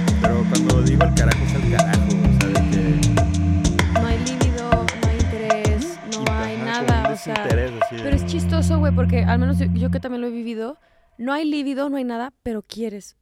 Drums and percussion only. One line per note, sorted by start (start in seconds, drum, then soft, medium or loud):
0.08 kick loud
0.08 closed hi-hat soft
0.08 shaker medium
0.24 low woodblock medium
0.24 shaker soft
0.55 closed hi-hat medium
0.55 shaker medium
0.70 kick loud
0.70 closed hi-hat soft
0.70 shaker medium
0.86 shaker soft
1.01 low woodblock medium
1.17 closed hi-hat medium
1.17 shaker medium
1.31 finger snap medium
1.31 kick loud
1.31 closed hi-hat soft
1.31 shaker medium
1.48 shaker soft
1.79 closed hi-hat medium
1.79 low woodblock medium
1.79 shaker medium
1.93 kick loud
1.93 closed hi-hat soft
1.93 shaker medium
2.10 shaker soft
2.41 finger snap medium
2.41 closed hi-hat medium
2.41 shaker medium
2.55 kick loud
2.55 closed hi-hat soft
2.55 high tom medium
2.55 low woodblock medium
2.55 shaker medium
2.72 high tom medium
2.72 shaker soft
2.86 mid tom medium
3.03 closed hi-hat medium
3.03 mid tom medium
3.03 shaker medium
3.17 kick loud
3.17 low woodblock medium
3.17 shaker medium
3.34 shaker soft
3.65 shaker medium
3.79 finger snap medium
3.79 kick loud
3.79 shaker medium
3.95 low woodblock medium
3.95 shaker soft
4.27 shaker medium
4.41 kick loud
4.41 shaker medium
4.58 shaker soft
4.72 low woodblock medium
4.88 finger snap medium
4.88 shaker medium
5.03 kick loud
5.03 shaker medium
5.20 shaker soft
5.50 low woodblock medium
5.50 shaker medium
5.65 kick loud
5.65 shaker medium
5.81 shaker soft
6.12 shaker medium
6.27 finger snap medium
6.27 kick loud
6.27 low woodblock medium
6.27 shaker medium
6.43 shaker soft
6.74 shaker medium
6.88 kick loud
6.88 shaker medium
7.05 low woodblock medium
7.05 shaker soft
7.36 finger snap medium
7.36 shaker medium
7.50 kick loud
7.50 shaker soft
7.67 shaker soft
7.81 low woodblock medium
7.98 shaker medium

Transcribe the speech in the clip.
Pero cuando digo al carajo es al carajo, güey, o sea, de que... No hay líbido, no hay interés, no hay nada, un o sea... así de- Pero es chistoso, güey, porque al menos yo, yo que también lo he vivido, no hay líbido, no hay nada, pero quieres.